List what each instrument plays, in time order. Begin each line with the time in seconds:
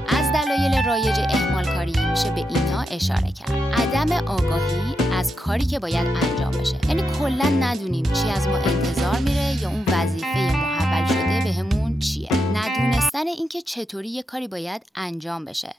Already playing: string section C#4 G4 B4
0.11 fingered electric bass C#2, clean electric guitar E3 B3 C#4 G4, snare, closed hi-hat
0.16 clean electric guitar A5
0.42 closed hi-hat
0.47 clean electric guitar G5
0.58 fingered electric bass F#2
0.73 kick, closed hi-hat
0.77 clean electric guitar A5
1.02 fingered electric bass C#2, string section C#4 G4 C#5, closed hi-hat
1.07 clean electric guitar G5
1.33 clean electric guitar E3 B3 C#4 G4 F#5, snare, closed hi-hat
1.49 fingered electric bass C#2
1.64 string section C#4 G4 B4, clean electric guitar E5, closed hi-hat
1.94 fingered electric bass A1, string section C#4 G4 B4, clean electric guitar G5, kick, closed hi-hat
2.25 closed hi-hat
2.55 fingered electric bass C#2, clean electric guitar E3 B3 C#4 G4, snare, closed hi-hat
2.86 closed hi-hat
3.02 fingered electric bass F#2
3.17 kick, closed hi-hat
3.46 fingered electric bass C#2, string section C#4 G4 C#5, closed hi-hat
3.77 clean electric guitar E3 B3 C#4 G4, snare, closed hi-hat
3.94 fingered electric bass A1
4.08 string section C#4 G4 B4, closed hi-hat
4.37 fingered electric bass G1, string section F4 A4 B4, kick, closed hi-hat
4.69 closed hi-hat
4.99 fingered electric bass B1, clean electric guitar F3 B3 D4 A4, snare, closed hi-hat
5.29 closed hi-hat
5.46 fingered electric bass E2
5.60 kick, closed hi-hat
5.90 fingered electric bass B1, string section F4 A4 B4, closed hi-hat
6.21 clean electric guitar F3 B3 D4 A4, snare, closed hi-hat
6.38 fingered electric bass C2
6.51 string section F4 A4 B4, closed hi-hat
6.82 fingered electric bass D2, string section E4 F#4 C5, kick, closed hi-hat
7.14 closed hi-hat
7.43 fingered electric bass F#2, clean electric guitar F#3 C4 E4 A4, snare, closed hi-hat
7.74 closed hi-hat
7.90 fingered electric bass C3
8.05 fingered electric bass A1, string section C#4 G4 B4, kick, closed hi-hat
8.35 fingered electric bass C#2, string section C#4 G4 B4, closed hi-hat
8.66 fingered electric bass B1, clean electric guitar G3 C#4 E4 B4, snare
8.83 snare
8.96 fingered electric bass C#2, string section C#4 G4 B4, snare
9.13 snare
9.27 fingered electric bass D2, kick, crash
9.58 closed hi-hat
9.87 fingered electric bass F#2, clean electric guitar F#3 C4 E4 A4, snare, closed hi-hat
10.19 clean electric guitar C4, closed hi-hat
10.34 fingered electric bass C3
10.49 kick, closed hi-hat
10.54 clean electric guitar D4
10.80 fingered electric bass F#2, clean electric guitar C4, closed hi-hat
11.09 clean electric guitar F#3 C4 E4 A4, snare, closed hi-hat
11.14 clean electric guitar C4
11.26 fingered electric bass F#2
11.41 closed hi-hat
11.71 fingered electric bass D2, kick, closed hi-hat
12.02 closed hi-hat
12.31 fingered electric bass F#2, clean electric guitar F#3 C4 E4 A4, snare, closed hi-hat
12.63 clean electric guitar C4, closed hi-hat
12.79 fingered electric bass C3
12.93 kick, closed hi-hat
12.98 clean electric guitar D4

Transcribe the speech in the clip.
از دلایل رایج اهمال کاری میشه به این اشاره کرد. عدم آگاهی از کاری که باید انجام بشه. یعنی کلا ندونیم چی از ما انتظار میره یا اون وظیفه محول شده بهمون به چیه. ندونستن اینکه چطوری یه کاری باید انجام بشه.